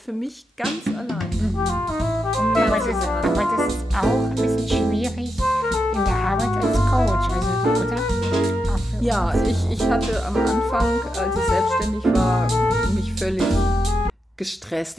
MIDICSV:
0, 0, Header, 1, 6, 480
1, 0, Start_track
1, 0, Key_signature, -1, "major"
1, 0, Tempo, 338792
1, 1860, Time_signature, 4, 2, 24, 8
1, 19975, End_track
2, 0, Start_track
2, 0, Title_t, "Trumpet"
2, 0, Program_c, 0, 56
2, 2213, Note_on_c, 0, 67, 69
2, 2402, Note_on_c, 0, 65, 66
2, 2423, Note_off_c, 0, 67, 0
2, 2687, Note_on_c, 0, 63, 78
2, 2708, Note_off_c, 0, 65, 0
2, 2852, Note_on_c, 0, 64, 66
2, 2874, Note_off_c, 0, 63, 0
2, 3142, Note_off_c, 0, 64, 0
2, 3164, Note_on_c, 0, 67, 79
2, 3318, Note_on_c, 0, 72, 77
2, 3339, Note_off_c, 0, 67, 0
2, 3605, Note_off_c, 0, 72, 0
2, 3613, Note_on_c, 0, 76, 97
2, 3806, Note_on_c, 0, 74, 81
2, 3827, Note_off_c, 0, 76, 0
2, 3974, Note_on_c, 0, 71, 67
2, 3996, Note_off_c, 0, 74, 0
2, 4136, Note_on_c, 0, 67, 74
2, 4157, Note_off_c, 0, 71, 0
2, 4315, Note_on_c, 0, 62, 64
2, 4336, Note_off_c, 0, 67, 0
2, 4614, Note_on_c, 0, 64, 75
2, 4635, Note_off_c, 0, 62, 0
2, 4782, Note_on_c, 0, 65, 74
2, 4803, Note_off_c, 0, 64, 0
2, 5061, Note_off_c, 0, 65, 0
2, 5070, Note_on_c, 0, 62, 73
2, 5169, Note_off_c, 0, 62, 0
2, 7648, Note_on_c, 0, 72, 73
2, 7921, Note_off_c, 0, 72, 0
2, 7959, Note_on_c, 0, 70, 77
2, 8129, Note_on_c, 0, 69, 73
2, 8150, Note_off_c, 0, 70, 0
2, 8415, Note_off_c, 0, 69, 0
2, 8423, Note_on_c, 0, 67, 80
2, 8624, Note_on_c, 0, 66, 82
2, 8645, Note_off_c, 0, 67, 0
2, 8910, Note_off_c, 0, 66, 0
2, 8923, Note_on_c, 0, 67, 79
2, 9088, Note_on_c, 0, 66, 70
2, 9109, Note_off_c, 0, 67, 0
2, 9397, Note_on_c, 0, 64, 70
2, 9418, Note_off_c, 0, 66, 0
2, 9568, Note_on_c, 0, 65, 72
2, 9589, Note_off_c, 0, 64, 0
2, 9861, Note_off_c, 0, 65, 0
2, 9877, Note_on_c, 0, 64, 74
2, 10037, Note_on_c, 0, 65, 69
2, 10058, Note_off_c, 0, 64, 0
2, 10311, Note_off_c, 0, 65, 0
2, 10319, Note_on_c, 0, 66, 70
2, 10517, Note_on_c, 0, 67, 78
2, 10538, Note_off_c, 0, 66, 0
2, 10835, Note_on_c, 0, 69, 80
2, 10856, Note_off_c, 0, 67, 0
2, 10995, Note_on_c, 0, 70, 67
2, 11017, Note_off_c, 0, 69, 0
2, 11277, Note_on_c, 0, 71, 92
2, 11298, Note_off_c, 0, 70, 0
2, 11455, Note_on_c, 0, 70, 74
2, 11476, Note_off_c, 0, 71, 0
2, 12419, Note_off_c, 0, 70, 0
2, 14664, Note_on_c, 0, 70, 73
2, 14851, Note_on_c, 0, 69, 65
2, 14872, Note_off_c, 0, 70, 0
2, 15149, Note_on_c, 0, 72, 83
2, 15171, Note_off_c, 0, 69, 0
2, 15320, Note_on_c, 0, 70, 74
2, 15341, Note_off_c, 0, 72, 0
2, 15615, Note_off_c, 0, 70, 0
2, 15628, Note_on_c, 0, 62, 42
2, 15792, Note_on_c, 0, 67, 61
2, 15814, Note_off_c, 0, 62, 0
2, 16097, Note_on_c, 0, 70, 84
2, 16118, Note_off_c, 0, 67, 0
2, 16278, Note_on_c, 0, 69, 70
2, 16299, Note_off_c, 0, 70, 0
2, 16560, Note_off_c, 0, 69, 0
2, 16569, Note_on_c, 0, 72, 80
2, 16673, Note_off_c, 0, 72, 0
2, 17229, Note_on_c, 0, 68, 72
2, 17717, Note_on_c, 0, 69, 82
2, 17738, Note_off_c, 0, 68, 0
2, 18023, Note_on_c, 0, 70, 84
2, 18044, Note_off_c, 0, 69, 0
2, 18188, Note_off_c, 0, 70, 0
2, 19185, Note_on_c, 0, 67, 64
2, 19651, Note_on_c, 0, 68, 69
2, 19672, Note_off_c, 0, 67, 0
2, 19936, Note_off_c, 0, 68, 0
2, 19975, End_track
3, 0, Start_track
3, 0, Title_t, "Upright piano"
3, 0, Program_c, 1, 0
3, 3629, Note_on_c, 1, 62, 54
3, 3630, Note_on_c, 1, 57, 58
3, 3631, Note_on_c, 1, 59, 54
3, 3639, Note_on_c, 1, 65, 64
3, 3777, Note_off_c, 1, 57, 0
3, 3777, Note_off_c, 1, 62, 0
3, 3778, Note_off_c, 1, 59, 0
3, 3782, Note_off_c, 1, 65, 0
3, 4572, Note_on_c, 1, 56, 60
3, 4580, Note_on_c, 1, 59, 52
3, 4581, Note_on_c, 1, 65, 66
3, 4583, Note_on_c, 1, 62, 52
3, 4729, Note_off_c, 1, 56, 0
3, 4733, Note_off_c, 1, 59, 0
3, 4734, Note_off_c, 1, 65, 0
3, 4735, Note_off_c, 1, 62, 0
3, 5060, Note_on_c, 1, 56, 55
3, 5066, Note_on_c, 1, 59, 51
3, 5066, Note_on_c, 1, 62, 48
3, 5068, Note_on_c, 1, 65, 62
3, 5213, Note_off_c, 1, 56, 0
3, 5216, Note_off_c, 1, 59, 0
3, 5217, Note_off_c, 1, 62, 0
3, 5218, Note_off_c, 1, 65, 0
3, 5703, Note_on_c, 1, 57, 63
3, 5709, Note_on_c, 1, 64, 58
3, 5710, Note_on_c, 1, 60, 62
3, 5711, Note_on_c, 1, 67, 72
3, 5979, Note_off_c, 1, 57, 0
3, 5982, Note_off_c, 1, 64, 0
3, 5983, Note_off_c, 1, 60, 0
3, 5983, Note_off_c, 1, 67, 0
3, 6192, Note_on_c, 1, 57, 51
3, 6198, Note_on_c, 1, 60, 50
3, 6201, Note_on_c, 1, 69, 61
3, 6202, Note_on_c, 1, 64, 49
3, 6464, Note_off_c, 1, 57, 0
3, 6466, Note_off_c, 1, 60, 0
3, 6468, Note_off_c, 1, 69, 0
3, 6469, Note_off_c, 1, 64, 0
3, 6656, Note_on_c, 1, 57, 53
3, 6667, Note_on_c, 1, 60, 54
3, 6669, Note_on_c, 1, 64, 52
3, 6673, Note_on_c, 1, 67, 56
3, 6936, Note_off_c, 1, 57, 0
3, 6941, Note_off_c, 1, 60, 0
3, 6942, Note_off_c, 1, 64, 0
3, 6944, Note_off_c, 1, 67, 0
3, 9383, Note_on_c, 1, 58, 58
3, 9389, Note_on_c, 1, 62, 58
3, 9391, Note_on_c, 1, 69, 62
3, 9392, Note_on_c, 1, 65, 54
3, 9535, Note_off_c, 1, 58, 0
3, 9538, Note_off_c, 1, 62, 0
3, 9539, Note_off_c, 1, 65, 0
3, 9539, Note_off_c, 1, 69, 0
3, 10826, Note_on_c, 1, 58, 63
3, 10828, Note_on_c, 1, 65, 60
3, 10831, Note_on_c, 1, 62, 64
3, 10838, Note_on_c, 1, 69, 74
3, 10976, Note_off_c, 1, 58, 0
3, 10977, Note_off_c, 1, 65, 0
3, 10978, Note_off_c, 1, 62, 0
3, 10982, Note_off_c, 1, 69, 0
3, 11777, Note_on_c, 1, 58, 59
3, 11780, Note_on_c, 1, 61, 51
3, 11781, Note_on_c, 1, 64, 54
3, 11792, Note_on_c, 1, 68, 65
3, 11931, Note_off_c, 1, 58, 0
3, 11933, Note_off_c, 1, 61, 0
3, 11933, Note_off_c, 1, 64, 0
3, 11939, Note_off_c, 1, 68, 0
3, 13223, Note_on_c, 1, 64, 47
3, 13224, Note_on_c, 1, 57, 59
3, 13225, Note_on_c, 1, 60, 54
3, 13234, Note_on_c, 1, 67, 61
3, 13373, Note_off_c, 1, 64, 0
3, 13374, Note_off_c, 1, 57, 0
3, 13374, Note_off_c, 1, 60, 0
3, 13379, Note_off_c, 1, 67, 0
3, 13878, Note_on_c, 1, 57, 59
3, 13882, Note_on_c, 1, 60, 52
3, 13885, Note_on_c, 1, 64, 47
3, 13886, Note_on_c, 1, 67, 63
3, 14144, Note_off_c, 1, 57, 0
3, 14146, Note_off_c, 1, 60, 0
3, 14148, Note_off_c, 1, 64, 0
3, 14148, Note_off_c, 1, 67, 0
3, 14653, Note_on_c, 1, 57, 61
3, 14656, Note_on_c, 1, 60, 61
3, 14660, Note_on_c, 1, 64, 54
3, 14667, Note_on_c, 1, 67, 67
3, 14808, Note_off_c, 1, 57, 0
3, 14809, Note_off_c, 1, 60, 0
3, 14811, Note_off_c, 1, 64, 0
3, 14815, Note_off_c, 1, 67, 0
3, 17058, Note_on_c, 1, 60, 55
3, 17061, Note_on_c, 1, 46, 62
3, 17061, Note_on_c, 1, 57, 58
3, 17069, Note_on_c, 1, 65, 74
3, 17072, Note_on_c, 1, 62, 59
3, 17209, Note_off_c, 1, 60, 0
3, 17211, Note_off_c, 1, 46, 0
3, 17211, Note_off_c, 1, 57, 0
3, 17215, Note_off_c, 1, 65, 0
3, 17216, Note_off_c, 1, 62, 0
3, 18981, Note_on_c, 1, 58, 61
3, 18983, Note_on_c, 1, 55, 64
3, 18984, Note_on_c, 1, 62, 61
3, 18987, Note_on_c, 1, 64, 60
3, 18990, Note_on_c, 1, 70, 71
3, 19129, Note_off_c, 1, 55, 0
3, 19129, Note_off_c, 1, 58, 0
3, 19130, Note_off_c, 1, 62, 0
3, 19131, Note_off_c, 1, 64, 0
3, 19133, Note_off_c, 1, 70, 0
3, 19975, End_track
4, 0, Start_track
4, 0, Title_t, "Upright bass"
4, 0, Program_c, 2, 32
4, 1861, Note_on_c, 2, 29, 75
4, 2458, Note_off_c, 2, 29, 0
4, 2497, Note_on_c, 2, 33, 55
4, 2648, Note_off_c, 2, 33, 0
4, 2664, Note_on_c, 2, 36, 59
4, 2812, Note_off_c, 2, 36, 0
4, 2824, Note_on_c, 2, 33, 75
4, 3737, Note_off_c, 2, 33, 0
4, 3781, Note_on_c, 2, 35, 81
4, 4513, Note_off_c, 2, 35, 0
4, 4567, Note_on_c, 2, 47, 66
4, 4732, Note_off_c, 2, 47, 0
4, 4743, Note_on_c, 2, 40, 69
4, 5191, Note_off_c, 2, 40, 0
4, 5214, Note_on_c, 2, 35, 65
4, 5667, Note_off_c, 2, 35, 0
4, 5698, Note_on_c, 2, 33, 82
4, 6614, Note_off_c, 2, 33, 0
4, 6660, Note_on_c, 2, 28, 80
4, 7575, Note_off_c, 2, 28, 0
4, 7622, Note_on_c, 2, 38, 79
4, 8071, Note_off_c, 2, 38, 0
4, 8092, Note_on_c, 2, 36, 74
4, 8545, Note_off_c, 2, 36, 0
4, 8585, Note_on_c, 2, 33, 76
4, 9032, Note_off_c, 2, 33, 0
4, 9059, Note_on_c, 2, 32, 71
4, 9509, Note_off_c, 2, 32, 0
4, 9544, Note_on_c, 2, 31, 82
4, 10457, Note_off_c, 2, 31, 0
4, 10505, Note_on_c, 2, 34, 78
4, 11416, Note_off_c, 2, 34, 0
4, 11466, Note_on_c, 2, 30, 81
4, 12195, Note_off_c, 2, 30, 0
4, 12238, Note_on_c, 2, 28, 63
4, 12406, Note_off_c, 2, 28, 0
4, 12425, Note_on_c, 2, 34, 74
4, 13019, Note_off_c, 2, 34, 0
4, 13056, Note_on_c, 2, 32, 66
4, 13197, Note_off_c, 2, 32, 0
4, 13205, Note_on_c, 2, 28, 67
4, 13362, Note_off_c, 2, 28, 0
4, 13385, Note_on_c, 2, 29, 75
4, 13830, Note_off_c, 2, 29, 0
4, 13848, Note_on_c, 2, 28, 72
4, 14301, Note_off_c, 2, 28, 0
4, 14343, Note_on_c, 2, 36, 73
4, 15254, Note_off_c, 2, 36, 0
4, 15302, Note_on_c, 2, 36, 81
4, 16031, Note_off_c, 2, 36, 0
4, 16073, Note_on_c, 2, 40, 62
4, 16242, Note_off_c, 2, 40, 0
4, 16258, Note_on_c, 2, 41, 69
4, 16705, Note_off_c, 2, 41, 0
4, 16732, Note_on_c, 2, 36, 65
4, 17182, Note_off_c, 2, 36, 0
4, 17217, Note_on_c, 2, 34, 86
4, 17947, Note_off_c, 2, 34, 0
4, 17993, Note_on_c, 2, 33, 71
4, 18160, Note_off_c, 2, 33, 0
4, 18178, Note_on_c, 2, 29, 79
4, 18906, Note_off_c, 2, 29, 0
4, 19133, Note_on_c, 2, 28, 87
4, 19862, Note_off_c, 2, 28, 0
4, 19907, Note_on_c, 2, 32, 69
4, 19975, Note_off_c, 2, 32, 0
4, 19975, End_track
5, 0, Start_track
5, 0, Title_t, "Muted upright bass strokes"
5, 18961, Note_on_c, 9, 29, 40
5, 19103, Note_off_c, 9, 29, 0
5, 19975, End_track
6, 0, Start_track
6, 0, Title_t, "Drums"
6, 901, Note_on_c, 9, 38, 63
6, 1043, Note_off_c, 9, 38, 0
6, 1222, Note_on_c, 9, 48, 74
6, 1364, Note_off_c, 9, 48, 0
6, 1547, Note_on_c, 9, 47, 76
6, 1689, Note_off_c, 9, 47, 0
6, 1706, Note_on_c, 9, 43, 92
6, 1848, Note_off_c, 9, 43, 0
6, 1868, Note_on_c, 9, 46, 39
6, 1869, Note_on_c, 9, 36, 31
6, 2010, Note_off_c, 9, 46, 0
6, 2011, Note_off_c, 9, 36, 0
6, 2348, Note_on_c, 9, 42, 48
6, 2490, Note_off_c, 9, 42, 0
6, 2651, Note_on_c, 9, 46, 32
6, 2793, Note_off_c, 9, 46, 0
6, 2826, Note_on_c, 9, 46, 41
6, 2828, Note_on_c, 9, 36, 31
6, 2967, Note_off_c, 9, 46, 0
6, 2970, Note_off_c, 9, 36, 0
6, 3298, Note_on_c, 9, 42, 47
6, 3440, Note_off_c, 9, 42, 0
6, 3608, Note_on_c, 9, 46, 34
6, 3750, Note_off_c, 9, 46, 0
6, 3780, Note_on_c, 9, 46, 43
6, 3786, Note_on_c, 9, 36, 32
6, 3922, Note_off_c, 9, 46, 0
6, 3928, Note_off_c, 9, 36, 0
6, 4262, Note_on_c, 9, 42, 49
6, 4404, Note_off_c, 9, 42, 0
6, 4567, Note_on_c, 9, 46, 32
6, 4709, Note_off_c, 9, 46, 0
6, 4744, Note_on_c, 9, 46, 44
6, 4747, Note_on_c, 9, 36, 32
6, 4885, Note_off_c, 9, 46, 0
6, 4889, Note_off_c, 9, 36, 0
6, 5230, Note_on_c, 9, 42, 48
6, 5372, Note_off_c, 9, 42, 0
6, 5532, Note_on_c, 9, 36, 40
6, 5533, Note_on_c, 9, 46, 37
6, 5673, Note_off_c, 9, 36, 0
6, 5675, Note_off_c, 9, 46, 0
6, 5704, Note_on_c, 9, 46, 43
6, 5706, Note_on_c, 9, 36, 33
6, 5846, Note_off_c, 9, 46, 0
6, 5848, Note_off_c, 9, 36, 0
6, 6184, Note_on_c, 9, 42, 47
6, 6326, Note_off_c, 9, 42, 0
6, 6486, Note_on_c, 9, 46, 36
6, 6628, Note_off_c, 9, 46, 0
6, 6652, Note_on_c, 9, 46, 43
6, 6664, Note_on_c, 9, 36, 30
6, 6794, Note_off_c, 9, 46, 0
6, 6805, Note_off_c, 9, 36, 0
6, 7141, Note_on_c, 9, 42, 47
6, 7283, Note_off_c, 9, 42, 0
6, 7447, Note_on_c, 9, 46, 35
6, 7589, Note_off_c, 9, 46, 0
6, 7621, Note_on_c, 9, 46, 45
6, 7626, Note_on_c, 9, 36, 30
6, 7763, Note_off_c, 9, 46, 0
6, 7768, Note_off_c, 9, 36, 0
6, 8098, Note_on_c, 9, 42, 48
6, 8240, Note_off_c, 9, 42, 0
6, 8413, Note_on_c, 9, 46, 33
6, 8554, Note_off_c, 9, 46, 0
6, 8580, Note_on_c, 9, 46, 43
6, 8588, Note_on_c, 9, 36, 31
6, 8721, Note_off_c, 9, 46, 0
6, 8729, Note_off_c, 9, 36, 0
6, 9057, Note_on_c, 9, 42, 48
6, 9199, Note_off_c, 9, 42, 0
6, 9370, Note_on_c, 9, 46, 36
6, 9511, Note_off_c, 9, 46, 0
6, 9538, Note_on_c, 9, 46, 41
6, 9547, Note_on_c, 9, 36, 30
6, 9680, Note_off_c, 9, 46, 0
6, 9689, Note_off_c, 9, 36, 0
6, 10021, Note_on_c, 9, 42, 48
6, 10163, Note_off_c, 9, 42, 0
6, 10331, Note_on_c, 9, 46, 32
6, 10472, Note_off_c, 9, 46, 0
6, 10507, Note_on_c, 9, 46, 44
6, 10510, Note_on_c, 9, 36, 32
6, 10648, Note_off_c, 9, 46, 0
6, 10651, Note_off_c, 9, 36, 0
6, 10980, Note_on_c, 9, 42, 49
6, 11121, Note_off_c, 9, 42, 0
6, 11289, Note_on_c, 9, 46, 36
6, 11431, Note_off_c, 9, 46, 0
6, 11465, Note_on_c, 9, 46, 41
6, 11468, Note_on_c, 9, 36, 32
6, 11607, Note_off_c, 9, 46, 0
6, 11610, Note_off_c, 9, 36, 0
6, 11632, Note_on_c, 9, 38, 30
6, 11774, Note_off_c, 9, 38, 0
6, 11788, Note_on_c, 9, 38, 42
6, 11930, Note_off_c, 9, 38, 0
6, 11950, Note_on_c, 9, 42, 50
6, 12092, Note_off_c, 9, 42, 0
6, 12250, Note_on_c, 9, 46, 34
6, 12391, Note_off_c, 9, 46, 0
6, 12426, Note_on_c, 9, 46, 42
6, 12429, Note_on_c, 9, 36, 33
6, 12568, Note_off_c, 9, 46, 0
6, 12570, Note_off_c, 9, 36, 0
6, 12910, Note_on_c, 9, 42, 50
6, 13052, Note_off_c, 9, 42, 0
6, 13385, Note_on_c, 9, 46, 42
6, 13387, Note_on_c, 9, 36, 33
6, 13527, Note_off_c, 9, 46, 0
6, 13529, Note_off_c, 9, 36, 0
6, 13868, Note_on_c, 9, 42, 48
6, 14009, Note_off_c, 9, 42, 0
6, 14176, Note_on_c, 9, 46, 34
6, 14181, Note_on_c, 9, 38, 40
6, 14317, Note_off_c, 9, 46, 0
6, 14323, Note_off_c, 9, 38, 0
6, 14348, Note_on_c, 9, 46, 44
6, 14349, Note_on_c, 9, 36, 33
6, 14490, Note_off_c, 9, 36, 0
6, 14490, Note_off_c, 9, 46, 0
6, 14827, Note_on_c, 9, 42, 47
6, 14968, Note_off_c, 9, 42, 0
6, 15300, Note_on_c, 9, 46, 42
6, 15303, Note_on_c, 9, 36, 33
6, 15442, Note_off_c, 9, 46, 0
6, 15445, Note_off_c, 9, 36, 0
6, 15783, Note_on_c, 9, 42, 49
6, 15924, Note_off_c, 9, 42, 0
6, 16089, Note_on_c, 9, 46, 33
6, 16230, Note_off_c, 9, 46, 0
6, 16258, Note_on_c, 9, 46, 43
6, 16262, Note_on_c, 9, 36, 33
6, 16400, Note_off_c, 9, 46, 0
6, 16404, Note_off_c, 9, 36, 0
6, 16740, Note_on_c, 9, 42, 45
6, 16882, Note_off_c, 9, 42, 0
6, 17214, Note_on_c, 9, 46, 50
6, 17221, Note_on_c, 9, 36, 35
6, 17355, Note_off_c, 9, 46, 0
6, 17363, Note_off_c, 9, 36, 0
6, 17694, Note_on_c, 9, 42, 57
6, 17836, Note_off_c, 9, 42, 0
6, 18001, Note_on_c, 9, 46, 38
6, 18142, Note_off_c, 9, 46, 0
6, 18174, Note_on_c, 9, 46, 47
6, 18181, Note_on_c, 9, 36, 33
6, 18316, Note_off_c, 9, 46, 0
6, 18323, Note_off_c, 9, 36, 0
6, 18660, Note_on_c, 9, 42, 56
6, 18801, Note_off_c, 9, 42, 0
6, 18966, Note_on_c, 9, 46, 41
6, 18972, Note_on_c, 9, 38, 35
6, 19108, Note_off_c, 9, 46, 0
6, 19114, Note_off_c, 9, 38, 0
6, 19135, Note_on_c, 9, 46, 47
6, 19141, Note_on_c, 9, 36, 33
6, 19276, Note_off_c, 9, 46, 0
6, 19283, Note_off_c, 9, 36, 0
6, 19616, Note_on_c, 9, 42, 59
6, 19758, Note_off_c, 9, 42, 0
6, 19975, End_track
0, 0, End_of_file